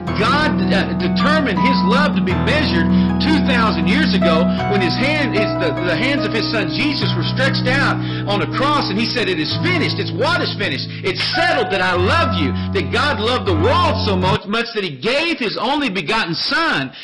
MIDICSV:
0, 0, Header, 1, 2, 480
1, 0, Start_track
1, 0, Key_signature, 3, "major"
1, 0, Tempo, 757576
1, 35, Time_signature, 3, 2, 24, 8
1, 3395, Tempo, 826446
1, 4355, Tempo, 854701
1, 5315, Tempo, 927357
1, 5795, Tempo, 834492
1, 6755, Tempo, 773196
1, 8643, End_track
2, 0, Start_track
2, 0, Title_t, "Harp"
2, 0, Program_c, 0, 46
2, 0, Note_on_c, 0, 68, 69
2, 0, Note_on_c, 0, 80, 122
2, 43, Note_on_c, 0, 28, 80
2, 46, Note_on_c, 0, 40, 94
2, 51, Note_on_c, 0, 85, 117
2, 114, Note_off_c, 0, 68, 0
2, 160, Note_on_c, 0, 54, 72
2, 281, Note_on_c, 0, 62, 74
2, 390, Note_off_c, 0, 54, 0
2, 397, Note_on_c, 0, 54, 73
2, 511, Note_on_c, 0, 56, 73
2, 631, Note_on_c, 0, 66, 79
2, 754, Note_off_c, 0, 62, 0
2, 759, Note_on_c, 0, 86, 125
2, 762, Note_on_c, 0, 62, 75
2, 873, Note_off_c, 0, 54, 0
2, 881, Note_on_c, 0, 54, 74
2, 981, Note_off_c, 0, 56, 0
2, 987, Note_on_c, 0, 56, 81
2, 993, Note_on_c, 0, 83, 109
2, 1115, Note_on_c, 0, 57, 63
2, 1225, Note_off_c, 0, 56, 0
2, 1233, Note_on_c, 0, 56, 80
2, 1314, Note_off_c, 0, 57, 0
2, 1344, Note_off_c, 0, 54, 0
2, 1352, Note_on_c, 0, 54, 67
2, 1443, Note_off_c, 0, 28, 0
2, 1451, Note_on_c, 0, 28, 81
2, 1454, Note_off_c, 0, 40, 0
2, 1459, Note_on_c, 0, 40, 98
2, 1465, Note_on_c, 0, 81, 106
2, 1490, Note_off_c, 0, 86, 0
2, 1492, Note_off_c, 0, 62, 0
2, 1581, Note_off_c, 0, 54, 0
2, 1589, Note_on_c, 0, 54, 70
2, 1710, Note_on_c, 0, 59, 78
2, 1827, Note_off_c, 0, 54, 0
2, 1834, Note_on_c, 0, 54, 70
2, 1950, Note_off_c, 0, 56, 0
2, 1950, Note_off_c, 0, 80, 0
2, 1956, Note_on_c, 0, 56, 69
2, 1960, Note_on_c, 0, 80, 96
2, 2067, Note_off_c, 0, 66, 0
2, 2074, Note_on_c, 0, 66, 72
2, 2181, Note_off_c, 0, 59, 0
2, 2189, Note_on_c, 0, 59, 73
2, 2300, Note_off_c, 0, 54, 0
2, 2307, Note_on_c, 0, 54, 70
2, 2415, Note_off_c, 0, 56, 0
2, 2423, Note_on_c, 0, 56, 66
2, 2522, Note_off_c, 0, 85, 0
2, 2548, Note_on_c, 0, 57, 57
2, 2662, Note_off_c, 0, 56, 0
2, 2668, Note_on_c, 0, 56, 76
2, 2671, Note_on_c, 0, 76, 106
2, 2749, Note_off_c, 0, 57, 0
2, 2778, Note_off_c, 0, 54, 0
2, 2785, Note_on_c, 0, 54, 56
2, 2899, Note_on_c, 0, 35, 83
2, 2906, Note_on_c, 0, 47, 83
2, 2909, Note_on_c, 0, 78, 112
2, 2914, Note_off_c, 0, 28, 0
2, 2919, Note_off_c, 0, 40, 0
2, 2920, Note_off_c, 0, 81, 0
2, 2926, Note_off_c, 0, 56, 0
2, 2927, Note_off_c, 0, 76, 0
2, 2927, Note_off_c, 0, 80, 0
2, 3024, Note_off_c, 0, 59, 0
2, 3031, Note_on_c, 0, 59, 61
2, 3147, Note_on_c, 0, 63, 71
2, 3272, Note_off_c, 0, 59, 0
2, 3279, Note_on_c, 0, 59, 67
2, 3396, Note_on_c, 0, 61, 69
2, 3398, Note_on_c, 0, 76, 96
2, 3458, Note_off_c, 0, 83, 0
2, 3509, Note_on_c, 0, 71, 59
2, 3624, Note_off_c, 0, 63, 0
2, 3631, Note_on_c, 0, 63, 60
2, 3634, Note_on_c, 0, 73, 93
2, 3739, Note_off_c, 0, 59, 0
2, 3745, Note_on_c, 0, 59, 54
2, 3859, Note_off_c, 0, 61, 0
2, 3865, Note_on_c, 0, 61, 67
2, 3869, Note_on_c, 0, 75, 90
2, 3983, Note_off_c, 0, 63, 0
2, 3990, Note_on_c, 0, 63, 56
2, 4102, Note_off_c, 0, 61, 0
2, 4109, Note_on_c, 0, 61, 64
2, 4195, Note_off_c, 0, 63, 0
2, 4233, Note_off_c, 0, 59, 0
2, 4240, Note_on_c, 0, 59, 52
2, 4346, Note_off_c, 0, 35, 0
2, 4353, Note_off_c, 0, 47, 0
2, 4353, Note_off_c, 0, 71, 0
2, 4353, Note_on_c, 0, 35, 71
2, 4358, Note_on_c, 0, 47, 73
2, 4361, Note_on_c, 0, 71, 86
2, 4375, Note_off_c, 0, 76, 0
2, 4446, Note_off_c, 0, 66, 0
2, 4482, Note_on_c, 0, 57, 59
2, 4598, Note_on_c, 0, 63, 67
2, 4713, Note_off_c, 0, 57, 0
2, 4720, Note_on_c, 0, 57, 57
2, 4835, Note_off_c, 0, 61, 0
2, 4842, Note_on_c, 0, 61, 60
2, 4963, Note_on_c, 0, 69, 57
2, 5077, Note_off_c, 0, 54, 0
2, 5083, Note_off_c, 0, 63, 0
2, 5090, Note_on_c, 0, 63, 60
2, 5187, Note_off_c, 0, 78, 0
2, 5198, Note_off_c, 0, 57, 0
2, 5205, Note_on_c, 0, 57, 60
2, 5313, Note_off_c, 0, 61, 0
2, 5320, Note_on_c, 0, 61, 59
2, 5435, Note_off_c, 0, 63, 0
2, 5442, Note_on_c, 0, 63, 51
2, 5561, Note_off_c, 0, 61, 0
2, 5567, Note_on_c, 0, 61, 57
2, 5648, Note_off_c, 0, 63, 0
2, 5684, Note_off_c, 0, 57, 0
2, 5690, Note_on_c, 0, 57, 48
2, 5721, Note_on_c, 0, 45, 75
2, 5740, Note_on_c, 0, 52, 56
2, 5760, Note_off_c, 0, 59, 0
2, 5767, Note_on_c, 0, 59, 63
2, 5778, Note_off_c, 0, 61, 0
2, 5784, Note_on_c, 0, 61, 60
2, 5807, Note_off_c, 0, 73, 0
2, 5813, Note_off_c, 0, 35, 0
2, 5814, Note_on_c, 0, 85, 95
2, 5816, Note_off_c, 0, 47, 0
2, 5816, Note_off_c, 0, 75, 0
2, 5819, Note_on_c, 0, 73, 77
2, 6528, Note_off_c, 0, 71, 0
2, 6761, Note_on_c, 0, 90, 112
2, 6772, Note_on_c, 0, 78, 85
2, 7147, Note_on_c, 0, 42, 72
2, 7175, Note_off_c, 0, 69, 0
2, 7175, Note_on_c, 0, 54, 60
2, 7199, Note_off_c, 0, 57, 0
2, 7206, Note_on_c, 0, 57, 65
2, 7222, Note_off_c, 0, 61, 0
2, 7225, Note_off_c, 0, 45, 0
2, 7230, Note_on_c, 0, 61, 65
2, 7236, Note_off_c, 0, 52, 0
2, 7252, Note_off_c, 0, 59, 0
2, 7254, Note_on_c, 0, 88, 91
2, 7267, Note_on_c, 0, 76, 72
2, 7582, Note_off_c, 0, 90, 0
2, 7955, Note_off_c, 0, 85, 0
2, 7961, Note_off_c, 0, 73, 0
2, 7962, Note_on_c, 0, 85, 109
2, 7968, Note_on_c, 0, 73, 71
2, 8078, Note_off_c, 0, 42, 0
2, 8085, Note_on_c, 0, 42, 78
2, 8103, Note_off_c, 0, 54, 0
2, 8111, Note_on_c, 0, 54, 63
2, 8135, Note_off_c, 0, 57, 0
2, 8143, Note_on_c, 0, 57, 70
2, 8162, Note_off_c, 0, 61, 0
2, 8169, Note_on_c, 0, 61, 69
2, 8196, Note_on_c, 0, 81, 106
2, 8204, Note_on_c, 0, 69, 78
2, 8554, Note_on_c, 0, 38, 81
2, 8574, Note_off_c, 0, 54, 0
2, 8581, Note_on_c, 0, 54, 72
2, 8603, Note_off_c, 0, 57, 0
2, 8611, Note_on_c, 0, 57, 72
2, 8636, Note_off_c, 0, 42, 0
2, 8643, Note_off_c, 0, 38, 0
2, 8643, Note_off_c, 0, 54, 0
2, 8643, Note_off_c, 0, 57, 0
2, 8643, Note_off_c, 0, 61, 0
2, 8643, Note_off_c, 0, 69, 0
2, 8643, Note_off_c, 0, 73, 0
2, 8643, Note_off_c, 0, 76, 0
2, 8643, Note_off_c, 0, 78, 0
2, 8643, Note_off_c, 0, 81, 0
2, 8643, Note_off_c, 0, 85, 0
2, 8643, Note_off_c, 0, 88, 0
2, 8643, End_track
0, 0, End_of_file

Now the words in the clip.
God uh, determined His love to be measured 2,000 years ago when His hand, his, the, the hands of His Son Jesus were stretched out on a cross and He said, it is finished. It's what is finished. It's settled that I love you. That God loved the world so much, much that He gave His only begotten Son.